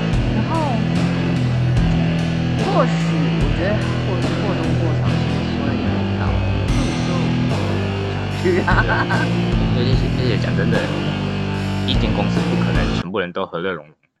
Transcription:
Already playing: distorted electric guitar A2 E3 A3, string machine A3 E4 B4
0.10 tine electric piano E1, distorted electric guitar E2 B2 E3, kick, ride
0.16 string machine B3 E4 F#5
0.54 ride
0.95 tine electric piano F1, distorted electric guitar F2 C3 F3, snare, ride
1.35 tine electric piano E1, distorted electric guitar E2 B2, ride
1.75 tine electric piano E1, distorted electric guitar E2 B2 E3, kick, ride
2.19 ride
2.57 tine electric piano A1, distorted electric guitar A2 E3 A3, string machine E4 B4, snare, ride
2.61 string machine A3
3.00 ride
3.40 tine electric piano E1, distorted electric guitar E2 B2 E3, string machine B3 E4 F#5, kick, ride
3.81 ride
4.22 tine electric piano F1, distorted electric guitar F2 C3 F3, snare, ride
4.63 tine electric piano E1, distorted electric guitar E2 B2, ride
5.04 tine electric piano E1, distorted electric guitar E2 B2 E3, snare
5.28 snare
5.66 high tom
5.86 tine electric piano G1, distorted electric guitar G2 D3 G3, string machine G3 D4 A4, mid tom
6.27 floor tom
6.48 floor tom
6.68 tine electric piano E1, distorted electric guitar E2 B2 E3, string machine E3 B3 F#4, kick, crash
7.11 snare
7.48 tine electric piano G1, distorted electric guitar G2 D3 G3, string machine G3 D4 A4, snare, open hi-hat
8.31 open hi-hat
8.70 tine electric piano A#1, distorted electric guitar A#2 F3 A#3, string machine A#3 F4 C5, kick
9.12 snare, open hi-hat
9.51 tine electric piano A1, distorted electric guitar A2 E3 A3, string machine E3 B3 F#4, kick
9.92 tine electric piano E1, distorted electric guitar E2 B2 E3, kick, open hi-hat
10.37 snare
10.73 tine electric piano G1, distorted electric guitar G2 D3 G3, string machine G3 D4 A4, snare, open hi-hat
11.54 open hi-hat
11.94 tine electric piano A#1, distorted electric guitar A#2 F3 A#3, string machine A#3 F4 C5, kick
12.35 snare, open hi-hat
12.75 tine electric piano A1, distorted electric guitar A2 E3 A3, string machine E3 B3 F#4, kick, crash

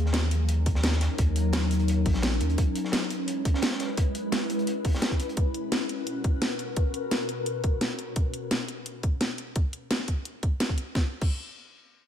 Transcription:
Already playing: sub bass D#2, ambient pad F#3 C#4 D#4 A#4
0.06 snare
0.13 snare, closed hi-hat
0.31 closed hi-hat
0.48 closed hi-hat
0.66 kick, closed hi-hat
0.75 snare
0.83 snare, closed hi-hat
0.92 snare
1.01 snare, closed hi-hat
1.18 sub bass D#2, kick, closed hi-hat
1.36 closed hi-hat
1.53 snare, closed hi-hat
1.71 closed hi-hat
1.79 closed hi-hat
1.88 closed hi-hat
2.06 sub bass A#1, kick, closed hi-hat, open hi-hat
2.14 snare
2.22 snare, closed hi-hat
2.40 sub bass D#2, closed hi-hat
2.50 closed hi-hat
2.58 ambient pad G#3 E4 B4, kick, closed hi-hat
2.75 closed hi-hat
2.85 snare
2.92 snare, closed hi-hat
3.10 closed hi-hat
3.28 closed hi-hat
3.45 kick, closed hi-hat
3.54 snare
3.62 snare, closed hi-hat
3.71 snare
3.79 snare, closed hi-hat
3.97 kick, closed hi-hat
4.15 closed hi-hat
4.32 snare, closed hi-hat
4.50 closed hi-hat
4.59 closed hi-hat
4.67 closed hi-hat
4.85 kick, closed hi-hat, open hi-hat
4.94 snare
5.02 snare, closed hi-hat
5.11 kick
5.20 closed hi-hat
5.29 closed hi-hat
5.37 ambient pad B2 F#4 A#4 B4, kick, closed hi-hat
5.54 closed hi-hat
5.72 snare, closed hi-hat
5.89 closed hi-hat
6.07 closed hi-hat
6.24 kick, closed hi-hat
6.42 snare, closed hi-hat
6.59 closed hi-hat
6.76 kick, closed hi-hat
6.94 closed hi-hat
7.11 snare, closed hi-hat
7.29 closed hi-hat
7.46 closed hi-hat
7.64 kick, closed hi-hat
7.81 snare, closed hi-hat
7.99 closed hi-hat
8.16 kick, closed hi-hat
8.34 closed hi-hat
8.51 snare, closed hi-hat
8.68 closed hi-hat
8.86 closed hi-hat
9.03 kick, closed hi-hat
9.21 snare, closed hi-hat
9.38 closed hi-hat
9.56 kick, closed hi-hat
9.73 closed hi-hat
9.91 snare, closed hi-hat
10.00 snare
10.08 kick, closed hi-hat
10.25 closed hi-hat
10.43 kick, closed hi-hat
10.60 snare, closed hi-hat
10.69 kick
10.78 closed hi-hat
10.95 kick, snare
11.21 kick, crash

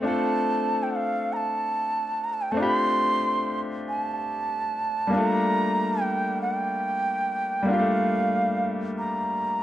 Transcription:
Already playing: grand piano A3
0.00 grand piano C4 D4
0.05 grand piano F4 A4, bansuri A5
0.83 bansuri G5
0.91 bansuri F#5
0.96 bansuri F5
1.33 bansuri A5 A#5
2.24 bansuri A#5
2.33 bansuri A5
2.42 bansuri G5
2.52 grand piano A3 C4, bansuri A5
2.57 grand piano D4 F4
2.61 grand piano G4, bansuri B5
2.75 bansuri C6
3.88 bansuri G#5
3.99 bansuri A5
5.07 grand piano G3 A#3
5.13 grand piano D4 F4, bansuri A#5
5.18 grand piano A3
6.01 bansuri G5
6.42 bansuri F#5
6.55 bansuri G5
7.63 grand piano G3 A#3
7.68 grand piano D4 F4, bansuri F#5
7.73 grand piano G4, bansuri F5
7.80 grand piano A3
8.98 bansuri A#5

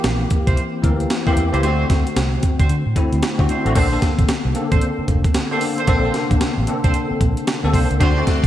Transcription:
Already playing: tine electric piano E3 A#3 C4 G4
0.04 fingered electric bass A#1, snare, closed hi-hat
0.30 kick, closed hi-hat
0.47 fingered electric bass C2, horn section C4 E4 A#4 C5, kick, closed hi-hat
0.57 closed hi-hat
0.82 fingered electric bass D2, tine electric piano E3 A#3 C4 A#4, kick, closed hi-hat
1.00 closed hi-hat
1.10 snare, closed hi-hat
1.26 tine electric piano E3 A#3 C4 G4, horn section C4 E4 A#4 C5, kick
1.37 fingered electric bass E2, closed hi-hat
1.52 fingered electric bass C#2, tine electric piano E3 A#3 C4 G4, horn section C4 E4 A#4 C5, closed hi-hat
1.62 fingered electric bass D2, tine electric piano D3 A3 C4 F#4, horn section C4 D4 F#4 C5, closed hi-hat
1.90 fingered electric bass D2, kick, snare, closed hi-hat
2.07 closed hi-hat
2.16 fingered electric bass C2, snare, closed hi-hat
2.43 kick, closed hi-hat
2.59 fingered electric bass D2, horn section C4 D4 F#4 C5, kick, closed hi-hat
2.69 fingered electric bass D3, closed hi-hat
2.86 fingered electric bass A2
2.95 tine electric piano D3 A3 C4 E4, kick, closed hi-hat
3.13 fingered electric bass D2, closed hi-hat
3.23 snare, closed hi-hat
3.38 tine electric piano D3 A3 C4 F#4, fingered electric bass D3, kick
3.49 horn section C4 D4 F#4 C5, closed hi-hat
3.65 fingered electric bass A1, tine electric piano D3 A3 C4 F#4, closed hi-hat
3.75 fingered electric bass A#1, tine electric piano D3 A#3 C4 A4, horn section C4 D4 A4 C5, kick, closed hi-hat, crash
3.91 tine electric piano D3 A#3 C4 A4
4.02 kick, snare, closed hi-hat
4.19 fingered electric bass A1, kick, closed hi-hat
4.29 muted fingered electric bass stroke, snare, closed hi-hat
4.45 fingered electric bass C2
4.54 tine electric piano C#3 A#3 C4 A4, closed hi-hat
4.61 tine electric piano D3
4.71 fingered electric bass A1, horn section C4 D4 A4 C5, kick, closed hi-hat
4.81 closed hi-hat
4.98 muted fingered electric bass stroke
5.08 fingered electric bass F1, kick, closed hi-hat
5.24 kick, closed hi-hat
5.34 snare, closed hi-hat
5.51 tine electric piano D3 A#3 C4 A4, horn section C4 D4 A4 C5
5.61 open hi-hat
5.77 horn section C4 D4 A4 C5, closed hi-hat
5.87 fingered electric bass A#1, tine electric piano D3 A#3 C4 A4, horn section C4 D4 A4 C5, kick, closed hi-hat
6.04 tine electric piano C3 A#3 C4 C5
6.10 tine electric piano D3, snare, closed hi-hat
6.31 fingered electric bass A#1, kick, closed hi-hat
6.41 snare, closed hi-hat
6.58 fingered electric bass A1
6.67 tine electric piano D3 A#3 C4 A4, closed hi-hat
6.84 fingered electric bass C2, horn section C4 D4 A4 C5, kick, closed hi-hat
6.94 closed hi-hat
7.11 muted fingered electric bass stroke
7.21 fingered electric bass A#1, kick, closed hi-hat
7.37 closed hi-hat
7.47 snare, closed hi-hat
7.63 fingered electric bass D2, tine electric piano D3 A#3 C4 A4
7.73 fingered electric bass C2, horn section C4 D4 A4 C5, kick, open hi-hat
7.91 fingered electric bass C#2, closed hi-hat
8.00 fingered electric bass D2, tine electric piano D3 A3 C4 F#4, horn section C4 D4 F#4 C5, string section F#4 D5 C6, kick, closed hi-hat
8.16 tine electric piano D3 A3 C4 F#4
8.27 kick, snare, closed hi-hat

